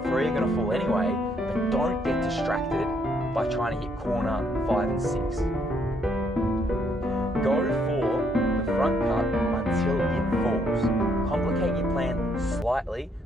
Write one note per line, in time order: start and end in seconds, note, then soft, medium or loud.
0.00 0.67 C5 medium
0.05 0.25 E3 medium
0.05 0.21 C4 medium
0.21 0.38 B3 medium
0.38 0.59 F3 medium
0.38 0.59 A3 medium
0.71 0.88 G3 medium
0.71 1.36 B4 medium
0.88 1.04 A3 medium
1.05 1.26 B3 medium
1.38 1.54 G3 medium
1.38 2.03 D5 medium
1.55 1.71 A3 medium
1.72 1.92 B3 medium
2.05 2.69 E3 medium
2.05 2.26 C4 medium
2.05 2.21 E5 medium
2.21 2.37 F5 medium
2.38 2.59 D4 medium
2.38 2.54 G5 medium
2.54 2.71 A5 medium
2.71 2.92 D3 medium
2.71 3.36 E4 medium
2.71 2.92 G5 medium
3.04 3.25 C3 medium
3.04 3.21 F5 medium
3.21 3.37 E5 medium
3.38 3.59 B2 medium
3.38 4.03 D4 medium
3.38 4.67 D5 medium
3.71 3.92 D3 medium
4.05 4.25 G2 medium
4.05 4.21 B3 medium
4.21 4.38 C4 medium
4.38 4.59 B2 medium
4.38 4.54 D4 medium
4.55 4.71 E4 medium
4.71 4.87 A2 medium
4.71 5.99 F4 medium
4.71 4.92 C5 medium
4.87 5.04 C3 medium
5.04 5.25 D3 medium
5.04 5.25 B4 medium
5.37 5.54 E3 medium
5.37 6.02 A4 medium
5.54 5.70 D3 medium
5.70 5.91 C3 medium
6.03 6.24 G2 medium
6.03 6.24 G4 medium
6.03 6.68 B4 medium
6.36 6.57 A2 medium
6.36 6.57 E4 medium
6.69 6.90 B2 medium
6.69 6.90 G3 medium
6.69 7.34 B4 medium
7.02 7.23 G2 medium
7.02 7.23 B3 medium
7.35 7.56 D3 medium
7.35 7.52 A3 medium
7.35 8.00 A4 medium
7.52 7.68 C4 medium
7.69 7.89 C3 medium
7.69 7.90 D4 medium
8.02 8.22 B2 medium
8.02 8.18 E4 medium
8.02 8.65 G4 medium
8.19 8.34 D4 medium
8.35 8.55 A2 medium
8.35 8.55 C4 medium
8.67 8.88 G2 medium
8.67 8.83 D4 medium
8.67 9.31 A#4 medium
8.84 9.00 E4 medium
9.01 9.21 A#2 medium
9.01 9.16 D4 medium
9.17 9.33 C4 medium
9.33 9.54 D2 medium
9.33 9.54 A#3 medium
9.33 9.98 D5 medium
9.66 9.87 F2 medium
9.66 10.63 C4 medium
9.99 10.16 E2 medium
9.99 10.20 C5 medium
10.16 10.32 G2 medium
10.33 10.53 A2 medium
10.33 10.53 A#4 medium
10.66 10.82 A#2 medium
10.66 10.87 D4 medium
10.66 10.87 A4 medium
10.83 10.99 A2 medium
10.99 11.21 G2 medium
10.99 11.21 E4 medium
10.99 11.21 G4 medium
11.33 12.62 F2 medium
11.33 11.50 D4 medium
11.33 12.62 A4 medium
11.51 11.67 C4 medium
11.67 11.84 D4 medium
11.84 12.00 E4 medium
12.01 12.17 D4 medium
12.18 12.34 A#3 medium
12.34 12.51 C4 medium
12.51 12.62 D4 medium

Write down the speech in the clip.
three are going to fall anyway. But don't get distracted by trying to hit corner five and six. Go for the front cup until it falls. Complicate your plan slightly